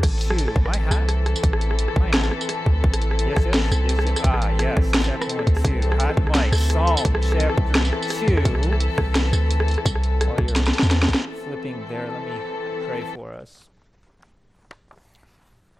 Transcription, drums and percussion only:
0.03 kick, cross-stick, closed hi-hat, crash
0.21 closed hi-hat
0.30 cross-stick
0.38 closed hi-hat
0.48 cross-stick
0.56 kick
0.66 cross-stick
0.73 closed hi-hat
0.91 cross-stick, tambourine
1.09 cross-stick, closed hi-hat
1.26 cross-stick, closed hi-hat
1.36 tambourine
1.44 kick, closed hi-hat
1.53 cross-stick
1.61 closed hi-hat
1.71 cross-stick
1.79 closed hi-hat
1.88 cross-stick
1.96 kick
2.14 cross-stick, snare, closed hi-hat
2.17 cross-stick
2.20 cross-stick
2.23 cross-stick, tambourine
2.26 cross-stick
2.29 cross-stick
2.31 cross-stick
2.41 tambourine
2.49 cross-stick, closed hi-hat
2.66 kick
2.84 kick
2.94 cross-stick, closed hi-hat
3.02 closed hi-hat
3.11 cross-stick
3.19 closed hi-hat
3.36 kick, cross-stick
3.54 cross-stick, snare, closed hi-hat
3.72 cross-stick, tambourine
3.89 closed hi-hat
3.99 cross-stick
4.07 closed hi-hat
4.16 cross-stick, tambourine
4.24 kick, closed hi-hat
4.34 cross-stick
4.42 closed hi-hat
4.59 cross-stick, closed hi-hat
4.77 kick, cross-stick
4.94 cross-stick, snare, closed hi-hat
5.04 tambourine
5.22 cross-stick, tambourine
5.29 closed hi-hat
5.39 cross-stick
5.47 kick, closed hi-hat
5.57 cross-stick
5.65 kick, cross-stick, closed hi-hat
5.82 closed hi-hat
5.92 cross-stick
6.00 closed hi-hat
6.09 cross-stick
6.17 kick
6.27 cross-stick
6.35 snare, closed hi-hat
6.52 cross-stick, tambourine
6.55 tambourine
6.58 tambourine
6.61 tambourine
6.63 tambourine
6.65 tambourine
6.68 cross-stick, closed hi-hat, tambourine
6.87 closed hi-hat
6.97 tambourine
7.05 kick, closed hi-hat
7.15 cross-stick
7.23 closed hi-hat
7.32 cross-stick
7.40 closed hi-hat
7.50 cross-stick
7.58 kick
7.75 cross-stick, snare, closed hi-hat
7.85 tambourine
7.93 cross-stick
8.02 tambourine
8.10 cross-stick, closed hi-hat
8.28 kick, closed hi-hat
8.37 cross-stick
8.45 kick, closed hi-hat
8.55 cross-stick
8.63 closed hi-hat
8.73 cross-stick
8.80 closed hi-hat
8.98 kick, cross-stick
9.15 cross-stick, snare, closed hi-hat
9.33 cross-stick, tambourine
9.51 closed hi-hat
9.60 cross-stick
9.68 closed hi-hat
9.71 closed hi-hat
9.74 cross-stick, closed hi-hat
9.86 kick, closed hi-hat, tambourine
9.95 cross-stick
10.03 closed hi-hat
10.21 cross-stick, closed hi-hat
10.38 kick, cross-stick
10.48 tambourine
10.56 snare, closed hi-hat
10.66 snare, tambourine
10.73 closed hi-hat
10.79 snare, tambourine
10.91 snare, closed hi-hat
11.03 snare
11.08 kick, closed hi-hat
11.14 snare
11.26 closed hi-hat
11.44 closed hi-hat
11.61 closed hi-hat
11.96 closed hi-hat
12.31 closed hi-hat
12.49 closed hi-hat
12.66 closed hi-hat
12.84 closed hi-hat
13.02 closed hi-hat

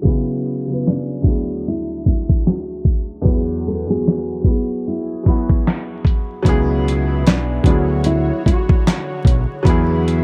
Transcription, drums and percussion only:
0.05 kick, closed hi-hat
0.48 closed hi-hat
0.87 snare, clap, closed hi-hat
1.24 kick, closed hi-hat
1.64 closed hi-hat
2.06 kick, closed hi-hat
2.29 kick
2.47 snare, clap, closed hi-hat
2.85 kick, closed hi-hat
3.25 kick, closed hi-hat
3.68 closed hi-hat
4.07 snare, clap, closed hi-hat
4.44 kick, closed hi-hat
4.84 closed hi-hat
5.26 kick, snare, closed hi-hat
5.49 kick
5.67 snare, clap, closed hi-hat
6.05 kick, closed hi-hat
6.45 kick, closed hi-hat
6.88 closed hi-hat
7.27 snare, clap, closed hi-hat
7.64 kick, closed hi-hat
8.04 closed hi-hat
8.46 kick, closed hi-hat
8.69 kick
8.87 snare, clap, closed hi-hat
9.25 kick, closed hi-hat
9.65 kick, closed hi-hat
10.08 closed hi-hat

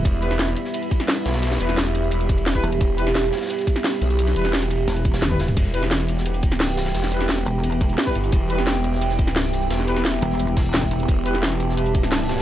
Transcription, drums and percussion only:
0.05 kick, closed hi-hat, ride
0.22 closed hi-hat, ride
0.31 snare
0.39 snare, closed hi-hat, ride
0.48 snare
0.57 closed hi-hat, ride
0.65 snare
0.74 closed hi-hat, ride
0.83 closed hi-hat
0.91 kick, closed hi-hat, ride
1.00 snare, closed hi-hat
1.08 snare, closed hi-hat, open hi-hat
1.26 snare, closed hi-hat, ride
1.34 snare, closed hi-hat, ride
1.43 snare, closed hi-hat, ride
1.51 snare, ride
1.59 closed hi-hat, ride
1.69 snare
1.77 snare, closed hi-hat, ride
1.86 snare, closed hi-hat
1.95 closed hi-hat, ride
2.04 ride
2.11 closed hi-hat, ride
2.21 closed hi-hat
2.29 kick, closed hi-hat, ride
2.38 closed hi-hat, ride
2.46 snare, closed hi-hat, ride
2.55 kick, ride
2.63 closed hi-hat, ride
2.72 closed hi-hat, ride
2.80 kick, closed hi-hat, ride
2.98 closed hi-hat, ride
3.07 snare
3.15 snare, closed hi-hat, ride
3.24 snare
3.32 snare, closed hi-hat, ride
3.37 snare, ride
3.41 snare, ride
3.46 snare, ride
3.50 closed hi-hat, ride
3.59 snare, closed hi-hat
3.67 kick, closed hi-hat, ride
3.76 snare, closed hi-hat
3.84 snare, closed hi-hat, open hi-hat
4.01 closed hi-hat, ride
4.10 closed hi-hat
4.19 closed hi-hat, ride
4.27 snare, ride
4.36 closed hi-hat
4.45 snare, ride
4.53 snare, closed hi-hat, ride
4.62 snare, closed hi-hat
4.70 closed hi-hat, ride
4.79 ride
4.88 snare, closed hi-hat, ride
4.96 closed hi-hat
5.05 kick, closed hi-hat, ride
5.14 snare, closed hi-hat, ride
5.22 snare, closed hi-hat, high tom
5.31 kick, high tom, ride
5.40 snare, closed hi-hat, ride
5.48 closed hi-hat, mid tom
5.57 kick, closed hi-hat, crash, ride
5.74 closed hi-hat, ride
5.83 snare
5.91 snare, closed hi-hat, ride
6.00 snare
6.09 closed hi-hat, ride
6.17 snare
6.25 closed hi-hat, ride
6.34 closed hi-hat
6.43 kick, closed hi-hat, ride
6.52 snare, closed hi-hat
6.60 snare, closed hi-hat, open hi-hat
6.77 snare, closed hi-hat, ride
6.86 snare, closed hi-hat, ride
6.94 snare, closed hi-hat, ride
7.03 snare, ride
7.12 closed hi-hat, ride
7.21 snare
7.29 snare, closed hi-hat, ride
7.38 snare, closed hi-hat
7.46 closed hi-hat, ride
7.55 ride
7.64 closed hi-hat, ride
7.72 closed hi-hat
7.81 kick, closed hi-hat, ride
7.89 closed hi-hat, ride
7.98 snare, closed hi-hat, ride
8.07 kick, ride
8.15 closed hi-hat, ride
8.24 closed hi-hat, ride
8.32 kick, closed hi-hat, ride
8.50 closed hi-hat, ride
8.58 snare
8.67 snare, closed hi-hat, ride
8.76 snare
8.84 closed hi-hat, ride
8.93 snare
9.02 closed hi-hat, ride
9.09 snare, closed hi-hat
9.19 kick, closed hi-hat, ride
9.27 snare, closed hi-hat
9.36 snare, closed hi-hat, open hi-hat
9.53 closed hi-hat, ride
9.62 closed hi-hat
9.70 snare, closed hi-hat, ride
9.79 snare
9.88 closed hi-hat, ride
9.96 snare
10.05 snare, closed hi-hat, ride
10.14 snare, closed hi-hat
10.22 closed hi-hat, ride
10.30 snare
10.40 closed hi-hat, ride
10.48 closed hi-hat
10.56 kick, snare, closed hi-hat, open hi-hat
10.65 closed hi-hat
10.73 snare, closed hi-hat, ride
10.82 kick, ride
10.91 closed hi-hat, ride
11.00 closed hi-hat, ride
11.08 kick, closed hi-hat, ride
11.26 closed hi-hat, ride
11.34 snare
11.42 snare, closed hi-hat, ride
11.52 snare
11.60 closed hi-hat, ride
11.69 snare
11.77 closed hi-hat, ride
11.86 closed hi-hat
11.95 kick, closed hi-hat, ride
12.03 snare, closed hi-hat
12.12 snare, closed hi-hat, open hi-hat
12.29 snare, closed hi-hat, ride
12.37 snare, closed hi-hat, ride

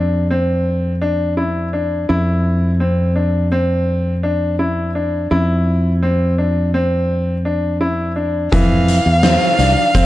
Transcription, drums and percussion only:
8.53 kick, closed hi-hat
8.88 closed hi-hat
9.23 snare, closed hi-hat
9.59 snare, closed hi-hat
9.95 kick, snare, closed hi-hat

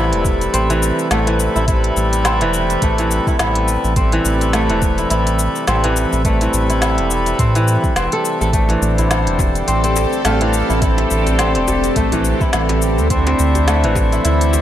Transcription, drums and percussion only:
0.13 closed hi-hat
0.25 kick, shaker
0.41 closed hi-hat, shaker
0.54 closed hi-hat, shaker
0.70 closed hi-hat, shaker
0.83 shaker
0.99 shaker
1.11 snare, closed hi-hat, shaker
1.27 closed hi-hat
1.40 shaker
1.56 shaker
1.68 kick, closed hi-hat, shaker
1.84 closed hi-hat
1.97 shaker
2.13 closed hi-hat, shaker
2.25 snare, closed hi-hat, shaker
2.41 closed hi-hat
2.54 shaker
2.70 closed hi-hat, shaker
2.82 kick, closed hi-hat, shaker
2.98 closed hi-hat, shaker
3.11 shaker
3.27 kick, shaker
3.39 snare, closed hi-hat, shaker
3.55 closed hi-hat
3.68 shaker
3.84 shaker
3.96 kick, closed hi-hat, shaker
4.12 closed hi-hat
4.25 shaker
4.41 closed hi-hat, shaker
4.53 snare, closed hi-hat, shaker
4.70 closed hi-hat
4.82 kick, shaker
4.98 closed hi-hat, shaker
5.10 closed hi-hat, shaker
5.27 closed hi-hat, shaker
5.39 shaker
5.56 shaker
5.67 snare, closed hi-hat, shaker
5.84 closed hi-hat
5.96 shaker
6.13 shaker
6.25 kick, closed hi-hat, shaker
6.41 closed hi-hat, shaker
6.54 shaker
6.70 closed hi-hat, shaker
6.82 snare, closed hi-hat, shaker
6.98 closed hi-hat
7.11 shaker
7.26 closed hi-hat, shaker
7.39 kick, closed hi-hat, shaker
7.55 closed hi-hat, shaker
7.68 shaker
7.84 kick, shaker
7.96 snare, closed hi-hat, shaker
8.12 closed hi-hat
8.25 shaker
8.41 shaker
8.53 kick, closed hi-hat, shaker
8.69 closed hi-hat, djembe slap
8.82 shaker
8.98 closed hi-hat, djembe tone, shaker
9.11 snare, closed hi-hat, shaker
9.27 closed hi-hat
9.39 kick, djembe slap, djembe tone, shaker
9.55 closed hi-hat, shaker
9.68 closed hi-hat, shaker
9.84 closed hi-hat, shaker
9.96 djembe slap, shaker
10.13 shaker
10.25 snare, closed hi-hat, shaker
10.41 closed hi-hat
10.54 shaker
10.70 shaker
10.82 kick, closed hi-hat, shaker
10.98 closed hi-hat, djembe slap
11.11 shaker
11.26 closed hi-hat, djembe tone, shaker
11.39 snare, closed hi-hat, shaker
11.55 closed hi-hat
11.68 djembe slap, djembe tone, shaker
11.84 closed hi-hat, shaker
11.96 kick, closed hi-hat, shaker
12.12 closed hi-hat, djembe bass, shaker
12.25 shaker
12.41 kick, shaker
12.53 snare, closed hi-hat, shaker
12.69 closed hi-hat, djembe slap
12.82 shaker
12.98 shaker
13.10 kick, closed hi-hat, shaker
13.27 closed hi-hat, djembe slap
13.39 shaker
13.55 closed hi-hat, djembe tone, shaker
13.68 snare, closed hi-hat, shaker
13.84 closed hi-hat
13.95 kick, djembe slap, djembe tone, shaker
14.12 closed hi-hat, shaker
14.25 closed hi-hat, shaker
14.41 closed hi-hat, shaker
14.53 djembe slap, shaker

